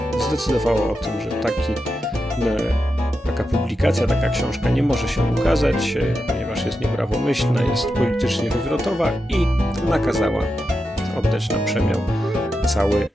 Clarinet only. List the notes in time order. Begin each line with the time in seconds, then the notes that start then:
5.61 A#4
5.73 C5
5.87 A4
7.83 G#4
7.95 B4
10.03 G4
10.14 A4
12.23 G4
12.29 A4
12.35 G4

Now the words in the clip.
zdecydowała o tym, że taki, taka publikacja, taka książka nie może się ukazać, ponieważ jest nieprawomyślna, jest politycznie wywrotowa i nakazała oddać na przemiał cały